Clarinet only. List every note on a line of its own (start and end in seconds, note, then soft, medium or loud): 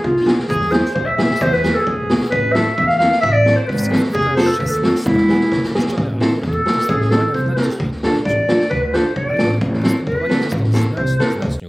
0.04 0.38 F4 medium
0.49 0.73 G#4 loud
0.71 0.94 C5 medium
0.94 1.07 C5 medium
1.05 1.16 E5 medium
1.17 1.43 E5 loud
1.42 1.54 C5 loud
1.53 1.76 B4 loud
1.74 1.80 A4 medium
1.78 1.82 G#4 medium
1.78 1.86 A4 medium
1.85 2.20 G#4 medium
2.30 2.54 B4 loud
2.52 2.75 E5 loud
2.75 2.86 E5 medium
2.87 2.97 F5 medium
2.98 3.20 F5 medium
3.21 3.34 E5 loud
3.32 3.57 D5 loud
3.56 3.67 C5 medium
3.67 4.00 B4 medium
4.13 4.35 G#4 loud
4.36 4.48 C5 loud
4.46 4.60 A4 medium
4.59 4.69 B4 medium
4.70 4.92 A4 medium
5.04 5.69 E4 loud
6.44 6.86 A4 medium
6.89 6.92 G#4 medium
6.89 6.97 A4 medium
6.95 7.00 G#4 medium
7.00 7.12 G#4 medium
7.11 7.34 A4 medium
7.34 7.76 C5 medium
8.24 8.67 D5 medium
8.70 8.81 B4 loud
8.82 8.95 B4 medium
8.93 9.16 C5 medium
9.16 9.58 D5 medium
10.06 10.48 B4 medium
10.97 11.39 C5 medium